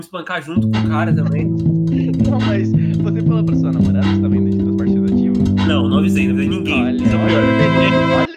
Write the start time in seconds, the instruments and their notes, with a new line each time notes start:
0.56 felt piano A2
0.84 felt piano E4
1.11 felt piano E3
1.39 felt piano E4
1.65 felt piano E3
1.92 felt piano C4
2.19 felt piano A2
2.46 felt piano E4
2.74 felt piano E3
2.99 felt piano E4
3.26 felt piano E3
3.52 felt piano C4
3.79 felt piano G2
4.05 felt piano E4
4.32 felt piano G3
4.59 felt piano E4
4.87 felt piano G3
5.12 felt piano B3
5.40 felt piano G2
5.66 felt piano E4
5.93 felt piano G3
6.20 felt piano E4
6.47 felt piano G3
6.75 felt piano B3
7.05 felt piano A2, viola E4, violin C5
7.23 felt piano E4
7.42 felt piano C4
7.60 felt piano E3
7.78 felt piano C4
7.97 felt piano E4
8.14 felt piano C4